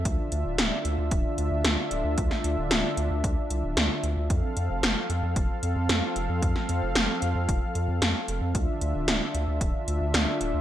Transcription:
<<
  \new Staff \with { instrumentName = "Analog synth pad" } { \time 4/4 \key d \minor \tempo 4 = 113 <d d' f' e''>1~ | <d d' f' e''>1 | <f c' a' f''>1~ | <f c' a' f''>1 |
<d d' f' e''>1 | }
  \new Staff \with { instrumentName = "Analog synth bass" } { \clef bass \time 4/4 \key d \minor d,16 r16 d,16 d,,16 d,,16 r16 d,16 d,16 d,,16 r16 d,16 d,16 d,16 r16 d,,16 d,16 | d,16 r16 d,16 d,,16 d,,16 r16 d,16 d,16 d,16 r16 c,16 d,,16 d,16 r16 d,16 d,16 | f,16 r16 f,16 f,,16 f,,16 r16 f,16 f,16 f,,16 r16 f,16 f,16 f,16 r16 f,,16 f,16 | f,16 r16 f,16 f,,16 f,,16 r16 f,16 f,16 f,,16 r16 f,16 f,16 f,16 r16 f,,16 f,16 |
d,16 r16 d,16 d,,16 d,,16 r16 d,16 d,16 d,,16 r16 d,16 d,16 d,16 r16 d,,16 d,16 | }
  \new DrumStaff \with { instrumentName = "Drums" } \drummode { \time 4/4 <hh bd>8 hh8 <hh sn>8 hh8 <hh bd>8 hh8 <hh sn>8 hh8 | <hh bd>16 sn16 hh8 <hh sn>8 hh8 <hh bd>8 hh8 <hh sn>8 hh8 | <hh bd>8 hh8 <hh sn>8 hh8 <hh bd>8 hh8 <hh sn>8 hh8 | <hh bd>16 sn16 hh8 <hh sn>8 hh8 <hh bd>8 hh8 <hh sn>8 hh8 |
<hh bd>8 hh8 <hh sn>8 hh8 <hh bd>8 hh8 <hh sn>8 hh8 | }
>>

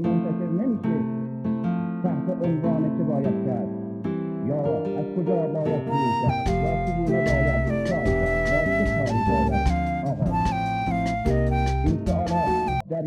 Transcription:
<<
  \new Staff \with { instrumentName = "Flute" } { \time 4/4 \key f \major \tempo 4 = 150 r1 | r1 | r1 | r2 r8 bes''4 g''8 |
f''4. e''4. d''8 e''8~ | e''2~ e''8 a''4 g''8 | f''4 r8 a''8 g''4 f''4 | ees''8 g''4 r4 a''4 g''8 | }
  \new Staff \with { instrumentName = "Nylon-string guitar" } { \time 4/4 \key f \major << { <a c' e'>2 <a c' e'>4 r8 <a c' e'>8~ | <a c' e'>4 <a c' e'>4 r8 <a c' e'>4. | <g c' e'>2 <g c' e'>4. <d' f' bes'>8~ | <d' f' bes'>4 <d' f' bes'>8 r8 <bes e' a'>8 <bes e'>4. |
<a g'>4 r8 <a e' g'>4. <a e' g'>4 | <b d' g'>4. <g des'>4. <g bes cis'>4 | <f c'>4 r8 <f c' e'>4. <f c' e'>8 r8 | <bes ees' g'>4 r8 <a ees'>4. <a ees' ges'>8 r8 | } \\ { f2 c2 | f2 c2 | a,2 e2 | g2 c2 |
f2 c2 | e2 a,2 | d2 a,2 | c2 f2 | } >> }
  \new Staff \with { instrumentName = "Upright bass" } { \clef bass \time 4/4 \key f \major r1 | r1 | r1 | r1 |
f,,4. c,8 c,4 f,,4 | e,,4. g,,8 a,,4 cis,4 | d,4. a,,8 a,,4 a,,4 | c,4. g,8 f,8 f,8 ees,8 c,8 | }
  \new DrumStaff \with { instrumentName = "Drums" } \drummode { \time 4/4 r4 r4 r4 r4 | r4 r4 r4 r4 | r4 r4 r4 r4 | r4 r4 r4 r4 |
<hh bd ss>8 hh8 hh8 hh8 <hh bd ss>8 hh8 hh8 <hh ss>8 | <hh bd>8 hh8 <hh ss>8 hh8 <hh bd>8 <hh ss>8 hh8 hh8 | <hh bd ss>8 hh8 hh8 hh8 <hh bd ss>8 hh8 hh8 <hh ss>8 | <hh bd>8 hh8 <hh ss>8 <hh bd>8 <hh bd>8 <hh ss>8 hh8 hh8 | }
>>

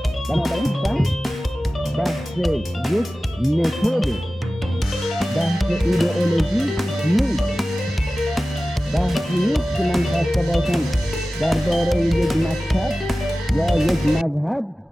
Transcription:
<<
  \new Staff \with { instrumentName = "Clean electric guitar" } { \time 4/4 \key g \dorian \tempo 4 = 152 ees''16 des''8 bes'8 c''8 des''16 bes'16 aes'16 c''8 bes'8 c''16 bes'16 | r16 d''16 c''16 d''8 c''16 bes'16 a'16 d''16 c''8 f''16 e''8 d''16 c''16 | e''16 d''8 bes'8 c''8 d''16 c''16 a'16 c''8 bes'8 c''16 bes'16 | a'16 c''16 bes'16 f''16 d''8 g''8 d''16 c''16 bes'8 d''16 c''8 bes'16 |
d''8 e''16 g'8 d''16 a'16 bes'8 r16 d''16 a'16 bes'8 c''16 a'16 | a'16 c''16 bes'16 f''16 d''8 f''8 d''16 c''16 bes'8 d''16 c''8 bes'16 | d''8 f''16 a'8 d''16 a'16 bes'8 r16 d''16 a'16 c''8 d''16 bes'16 | a'16 c''16 bes'16 f''16 d''8 g''8 d''16 c''16 bes'8 d''16 c''8 bes'16 |
d''8 e''16 g'8 d''16 a'16 bes'8 r16 d''16 a'16 bes'8 c''16 a'16 | }
  \new Staff \with { instrumentName = "Picked electric bass" } { \clef bass \time 4/4 \key g \dorian des,4. des8 des4. des,8 | d,8 d,4. f,8 f,4. | e,4. e8 f,4. f,8 | g,4 g,4 g8 g,8 g,4 |
g,4 g,4 g8 g,8 g,4 | d,4 d,4 d8 d,8 d,4 | d,4 d,4 d8 d,8 d,8 g,,8~ | g,,4 g,,4 g,8 g,,8 g,,4 |
g,,4 g,,4 g,8 g,,8 g,,4 | }
  \new DrumStaff \with { instrumentName = "Drums" } \drummode { \time 4/4 <hh bd>8 hh8 <hh sn>8 hh8 <hh bd>8 hh8 <hh sn>8 <hh bd>8 | <hh bd>8 hh8 <hh sn>8 hh8 <hh bd>8 hh8 <hh sn>8 hh8 | <hh bd>8 hh8 <hh sn>8 hh8 <bd sn>4 toml8 tomfh8 | <cymc bd>8 cymc8 <cymc sn>8 cymc8 <cymc bd>8 <cymc bd>16 sn16 <cymc sn>8 cymc8 |
<cymc bd>8 cymc8 <cymc sn>8 cymc8 <cymc bd>8 <cymc bd>8 <cymc sn>8 cymc8 | <cymc bd>8 cymc8 <cymc sn>8 cymc8 <cymc bd>8 <cymc bd>16 sn16 <cymc sn>8 cymc8 | <cymc bd>8 cymc8 <cymc sn>8 cymc8 <cymc bd>8 <cymc bd>16 sn16 <cymc sn>8 <cymc bd>8 | cymc8 cymc8 <cymc sn>8 cymc8 <cymc bd>8 <cymc bd>16 sn16 <cymc sn>8 cymc8 |
<cymc bd>8 cymc8 <cymc sn>8 cymc8 <cymc bd>8 <cymc bd>16 sn16 <cymc sn>8 cymc8 | }
>>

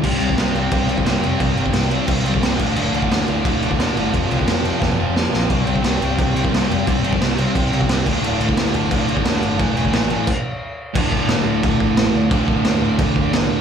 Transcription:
<<
  \new Staff \with { instrumentName = "Distorted electric guitar" } { \clef bass \time 4/4 \key d \minor \tempo 4 = 176 <c g c'>8 <c g c'>8 <c g c'>8 <c g c'>8 <c g c'>8 <c g c'>8 <c g c'>8 <c g c'>8 | <c g c'>8 <c g c'>8 <c g c'>8 <c g c'>8 <c g c'>8 <c g c'>8 <c g c'>8 <d, a, d>8 | <d, a, d>8 <d, a, d>8 <d, a, d>8 <d, a, d>8 <d, a, d>8 <d, a, d>8 <d, a, d>8 <d, a, d>8 | <f, c f>8 <f, c f>8 <f, c f>8 <f, c f>8 <f, c f>8 <f, c f>8 <f, c f>8 <f, c f>8 |
<c g c'>8 <c g c'>8 <c g c'>8 <c g c'>8 <c g c'>8 <c g c'>8 <c g c'>8 <c g c'>8 | <c g c'>8 <c g c'>8 <c g c'>8 <c g c'>8 <c g c'>8 <c g c'>8 <c g c'>8 <d, a, d>8 | <d, a, d>8 <d, a, d>8 <d, a, d>8 <d, a, d>8 <d, a, d>8 <d, a, d>8 <d, a, d>8 <d, a, d>8 | <a, e a>8 <a, e a>8 <a, e a>8 <a, e a>8 r2 |
<d, a, d>1 | <d, a, d>1 | }
  \new Staff \with { instrumentName = "Distorted electric guitar" } { \clef bass \time 4/4 \key d \minor <c g c'>8 <c g c'>8 <c g c'>8 <c g c'>8 <c g c'>8 <c g c'>8 <c g c'>8 <c g c'>8 | <c g c'>8 <c g c'>8 <c g c'>8 <c g c'>8 <c g c'>8 <c g c'>8 <c g c'>8 <d, a, d>8 | <d, a, d>8 <d, a, d>8 <d, a, d>8 <d, a, d>8 <d, a, d>8 <d, a, d>8 <d, a, d>8 <d, a, d>8 | <f, c f>8 <f, c f>8 <f, c f>8 <f, c f>8 <f, c f>8 <f, c f>8 <f, c f>8 <f, c f>8 |
<c g c'>8 <c g c'>8 <c g c'>8 <c g c'>8 <c g c'>8 <c g c'>8 <c g c'>8 <c g c'>8 | <c g c'>8 <c g c'>8 <c g c'>8 <c g c'>8 <c g c'>8 <c g c'>8 <c g c'>8 <d, a, d>8 | <d, a, d>8 <d, a, d>8 <d, a, d>8 <d, a, d>8 <d, a, d>8 <d, a, d>8 <d, a, d>8 <d, a, d>8 | <a, e a>8 <a, e a>8 <a, e a>8 <a, e a>8 r2 |
<d, a, d>1 | <d, a, d>1 | }
  \new Staff \with { instrumentName = "Picked electric bass" } { \clef bass \time 4/4 \key d \minor c,8 c,8 c,8 c,8 c,4 c,8 f,,8 | c,8 g,,8 c,4 c,8 c,8 c,8 d,,8 | d,,8 d,,8 d,,8 d,,8 d,,4 d,,8 g,,8 | f,,8 c,8 f,,4 f,,8 f,,8 f,8 bes,,8 |
c,8 c,8 c,8 c,8 c,4 c,8 f,,8 | c,8 g,,8 c,4 c,8 c,8 c,8 d,,8 | d,,8 d,,8 d,,8 d,,8 d,,4 d,,8 g,,8 | a,,8 e,,8 a,,4 r2 |
d,,8 d,,8 d,,8 d,,8 d,,8 d,,8 a,,8 d,8 | d,,8 d,,8 d,,8 d,,8 d,,8 d,,8 a,,8 d,8 | }
  \new DrumStaff \with { instrumentName = "Drums" } \drummode { \time 4/4 <cymc bd>8 cymc16 bd16 <cymc sn>8 cymc8 <cymc bd>8 cymc16 bd16 <cymc sn>8 cymc8 | <cymc bd>8 cymc16 bd16 <cymc sn>8 cymc8 <cymc bd>8 cymc16 bd16 <cymc sn>8 <cymc bd>8 | cymc8 cymc16 bd16 <cymc sn>8 cymc8 <cymc bd>8 cymc16 bd16 <cymc sn>8 cymc8 | <cymc bd>8 cymc16 bd16 <cymc sn>8 cymc8 <bd sn>4 sn8 sn8 |
<cymc bd>8 cymc16 bd16 <cymc sn>8 cymc8 <cymc bd>8 cymc16 bd16 <cymc sn>8 cymc8 | <cymc bd>8 cymc16 bd16 <cymc sn>8 cymc8 <cymc bd>8 cymc16 bd16 <cymc sn>8 <cymc bd>8 | cymc8 cymc16 bd16 <cymc sn>8 cymc8 <cymc bd>8 cymc16 bd16 <cymc sn>8 cymc8 | <cymc bd>8 cymc16 bd16 <cymc sn>8 cymc8 <cymc bd>4 r4 |
<cymc bd>8 bd8 <cymc sn>4 <cymc bd>8 bd8 <cymc sn>4 | <cymc bd>8 bd8 <cymc sn>4 <cymc bd>8 bd8 <cymc sn>4 | }
>>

